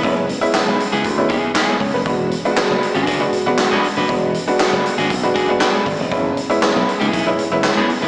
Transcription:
<<
  \new Staff \with { instrumentName = "Clean electric guitar" } { \time 4/4 \key e \major \tempo 4 = 118 r4. r16 <b e' gis'>16 r8 <b e' gis'>8 <b e' gis'>8 r8 | r4. r16 <d' fis' gis'>16 <d' fis' gis'>16 r4 <d' fis' gis'>16 r16 <d' fis' b'>16 | r4. r16 <d' fis' gis'>16 r8 <d' fis' gis'>16 r16 <d' fis' gis'>16 r8. | r4. r16 <b e' gis'>16 <b e' gis'>16 r4 <b e' gis'>16 r16 <b e' b'>16 | }
  \new Staff \with { instrumentName = "String machine" } { \time 4/4 \key e \major << { <cis' e'>1 | <d' fis'>1~ | <d' fis'>1 | <cis' e'>1 | } \\ { <gis b>1 | <gis b>1~ | <gis b>1~ | <gis b>1 | } >> }
  \new Staff \with { instrumentName = "Upright piano" } { \time 4/4 \key e \major << { r2. r16 gis'16 cis''16 b'16~ | b'16 r2. r8. | r2 r8 gis'8 b'8 d''8 | r1 | } \\ { <gis b cis' e'>8 r16 <gis b cis' e'>8. r8. <gis b cis' e'>16 r4. | <gis b d' fis'>8 r16 <gis b d' eis' fis'>8. r8. <gis b d' fis'>16 r16 <gis b d' fis'>8. r8 | <gis b d' fis'>8 r16 <gis b d' fis'>8. r8. <gis b d' fis'>16 r16 <gis b d' fis'>8. r8 | <gis b cis' e'>8 r16 <gis b cis' e'>8. r8. <gis b cis' e'>16 r16 <gis b cis' e'>8. r8 | } >> }
  \new Staff \with { instrumentName = "Slap bass" } { \clef bass \time 4/4 \key e \major fis,,8. r8 b,,16 r16 cis,16 d,8 r4 cis,16 fis,,16 | e,,8. r8 fis,,16 r16 gis,,16 fis,,8 r16 e,,16 r16 e,16 r16 fis,,16 | e,,8. r8 fis,,16 r16 gis,,16 b,,8 r4 gis,,16 e,,16 | fis,,8. r8 b,,16 r16 cis,16 b,,8 r16 fis,,16 r16 fis,16 r16 e,,16 | }
  \new DrumStaff \with { instrumentName = "Drums" } \drummode { \time 4/4 <hh bd>8 hh16 hh16 <hc hh sn>8 hh16 hh16 <hh bd>8 <hh bd>8 <hc hh sn>8 <hho bd>8 | <hh bd>8 hh16 hh16 <hc hh sn>8 hh16 hh16 <hh bd>8 hh8 <hc hh sn>8 hho8 | <hh bd>8 hh16 hh16 <hc hh sn>8 hh16 hh16 <hh bd>8 <hh bd>8 <hc hh sn>8 <hho bd>8 | <hh bd>8 hh16 hh16 <hc hh sn>8 hh16 hh16 <hh bd>8 hh8 <hc hh sn>8 hho8 | }
>>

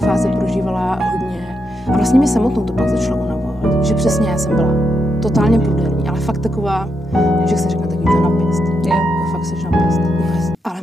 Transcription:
<<
  \new Staff \with { instrumentName = "Grand piano" } { \time 4/4 \key b \major \tempo 4 = 69 dis''4 gis''4 fis''4 dis''4 | d''8 cis''8 b'2. | fis''4 b''4 ais''4 gis''4 | }
  \new Staff \with { instrumentName = "Grand piano" } { \time 4/4 \key b \major <b,, fis ais dis' fis'>2 <b,, fis ais dis' fis'>4 <b,, fis ais dis' fis'>4 | <d, fis a e' fis'>4 <d, fis a e' fis'>4 <cis, eis cis' dis' gis'>2 | <e, fis b dis' gis'>4 <e, fis b dis' gis'>2 <e, fis b dis' gis'>4 | }
>>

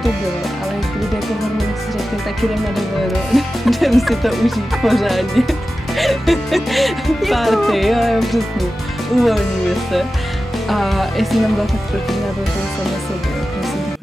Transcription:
<<
  \new Staff \with { instrumentName = "Clean electric guitar" } { \time 4/4 \key f \lydian \tempo 4 = 155 e''8 c''16 e''8 c''16 a'8 c''16 f''8 e''16 d''8 c''16 a'16 | c''8 g'16 a'8 b'16 d''8 c''16 b'8 c''16 d''8 c''16 a'16 | e''8 c''16 e''8 c''16 a'8 c''16 f''8 e''16 d''8 c''16 a'16 | c''8 g'16 a'8 b'16 d''8 c''16 b'8 c''16 d''8 c''16 a'16 |
e''8 c''16 e''8 c''16 a'8 c''16 f''8 e''16 d''8 c''16 a'16 | c''8 g'16 a'8 b'16 d''8 c''16 b'8 c''16 d''8 b'16 a'16 | e''8 c''16 e''8 c''16 a'8 c''16 f''8 e''16 d''8 c''16 a'16 | c''8 g'16 a'8 b'16 d''8 c''16 b'8 c''16 d''8 c''16 a'16 |
e''8 c''16 e''8 c''16 a'8 c''16 f''8 e''16 d''8 c''16 a'16 | }
  \new Staff \with { instrumentName = "Clean electric guitar" } { \time 4/4 \key f \lydian << { <a f' a'>8 f'8 a'8 a'8 a'8 f'8 a'8 f'8 | <a e' g' b'>8 e'8 g'8 b'8 g'8 e'4. | r8 e'8 e'4 g16 a8. g'16 a'16 e'8 | <g d' e' b'>8 d'8 e'8 b'4 d'8 b'8 d'8 |
r8 c'4 c''4 c'8 c'8 c'8~ | c'8 c'8 e'16 g'16 b'8 r8 f'4. | r1 | r1 |
r1 | } \\ { d4. a4. a,4 | a,4. a4. d8 e8 | f4. a8 r4 c4 | e4. g4. e4 |
d4. a4. a,4 | a,4. a8 g,4 d8 e8 | r1 | r1 |
r1 | } >> }
  \new Staff \with { instrumentName = "Overdriven electric guitar" } { \time 4/4 \key f \lydian <d a d' f'>8 <a d' f'>8 <d a d' f'>8 <d a d' f'>8 <d a d' f'>8 <a d' f'>8 <d a d' f'>8 <a d' f'>8 | <a, e a c' e'>8 <a c' e'>8 <e a c' e'>8 <a, e a c' e'>8 <e a c' e'>8 <a c' e'>8 <a, e a c' e'>8 <a c' e'>8 | <f a c' f'>8 <a c' f'>8 <f a c' f'>8 <f a c' f'>8 <f a c' f'>8 <a c' f'>8 <f a c' f'>8 <a c' f'>8 | <e g c' g'>8 <g c' g'>8 <e g c' g'>8 <e g c' g'>8 <e g c' g'>8 <g c' g'>8 <e g c' g'>8 <g c' g'>8 |
<d a d' f'>8 <a d' f'>8 <d a d' f'>8 <d a d' f'>8 <d a d' f'>8 <a d' f'>8 <d a d' f'>8 <a d' f'>8 | <a, e a c' e'>8 <a c' e'>8 <e a c' e'>8 <a, e a c' e'>8 <g, d f b d'>8 <f b d'>8 <g, d f b d'>8 <f b d'>8 | <f a c' f'>8 <a c' f'>8 <f a c' f'>8 <f a c' f'>8 <f a c' f'>8 <a c' f'>8 <f a c' f'>8 <a c' f'>8 | <e g c' g'>8 <g c' g'>8 <e g c' g'>8 <e g c' g'>8 <e g c' g'>8 <g c' g'>8 <e g c' g'>8 <g c' g'>8 |
<d a d' f'>8 <a d' f'>8 <d a d' f'>8 <d a d' f'>8 <d a d' f'>8 <a d' f'>8 <d a d' f'>8 <a d' f'>8 | }
  \new Staff \with { instrumentName = "Bassoon" } { \time 4/4 \key f \lydian d'4 c'4 b4 a4 | b4 g4 a4 a4 | c'4 f'8 e'4 d'4 r8 | c'4 b4. r8 e8 r8 |
a4 c'4 d'4 e'4 | c'4 a4 b4. r8 | a4 c'4 b4 a8. g16~ | g8 e4. g8 b4 r8 |
e16 g8. f4 a16 b8. c'16 d'8. | }
  \new Staff \with { instrumentName = "Picked electric bass" } { \clef bass \time 4/4 \key f \lydian d,2 d,8 a,,16 d,4~ d,16 | a,,4. a,,8 a,,8 a,,16 a,,8. g,,8 | f,,2 f,,8 c,16 f,,4~ f,,16 | e,,4. e,,8 e,,8 e,,16 e,,8. c,8 |
d,2 d,8 a,,16 d,4~ d,16 | a,,4. a,,8 g,,8 g,,16 g,,8. e,,8 | f,,2 f,,8 c,16 f,,4~ f,,16 | e,,4. e,,8 e,,8 e,,16 e,,8. e,,8 |
d,2 d,8 a,,16 d,4~ d,16 | }
  \new DrumStaff \with { instrumentName = "Drums" } \drummode { \time 4/4 <cymc bd>8 hh8 <hh sn>8 hh8 <hh bd>8 <hh bd>16 bd16 <hh sn>8 hh8 | <hh bd>8 hh8 <hh sn>8 hh8 <hh bd>8 <hh bd>16 bd16 <hh sn>8 tommh8 | <cymc bd>8 hh8 <hh sn>8 hh8 <hh bd>8 <hh bd>16 bd16 <hh sn>8 <hh sn>8 | <hh bd>8 hh8 <hh sn>8 hh8 <hh bd>8 <hh bd>16 bd16 <hh sn>8 <hh sn>8 |
<cymc bd>8 hh8 <hh sn>8 hh8 <hh bd>8 <hh bd>16 bd16 <hh sn>8 <hh sn>8 | <hh bd>8 hh8 <hh sn>8 hh8 <hh bd>8 <hh bd>16 bd16 <hh sn>8 <hh sn>8 | <cymc bd>16 sn8. <hho sn>4 <hho bd>8 bd8 <hho sn>4 | <hho bd>16 sn8. <hho sn>4 <hho bd>8 bd8 <hho sn>4 |
<cymc bd>16 sn8. <hho sn>4 <hho bd>8 bd8 <hho sn>4 | }
>>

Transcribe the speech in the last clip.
to bylo, ale kdyby jako hormony si řekly, tak jdem na dovolenou, jdem si to užít pořádně. Party, jo, jo, přesně. Uvolníme se. A já jsem tam byla fakt protivná vyloženě sama sobě. Úplně jsem tak